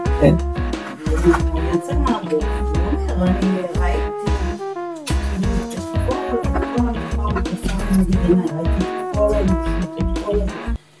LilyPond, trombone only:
\new Staff \with { instrumentName = "Trombone" } { \time 4/4 \key ges \major \tempo 4 = 89 aes'16 fes'16 f'8 r8 des'16 f'16 fes'16 g'16 f'8 f'16 fes'16 aes'8~ | aes'16 g'16 f'8 aes'16 f'16 aes'4 f'16 g'16 f'8 r8 | bes8 fes'8 ges'8 des'8 bes8 bes4 r8 | bes8 fes'8 ges'8 des'8 fes'8 fes'4 r8 | }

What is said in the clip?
כן. והוא יצא מהגוף, והוא אומר, אני ראיתי כאילו את כל, את כל המפה הפרופה לנגד עיניי, ראיתי את כל האנושות, את כל הזה.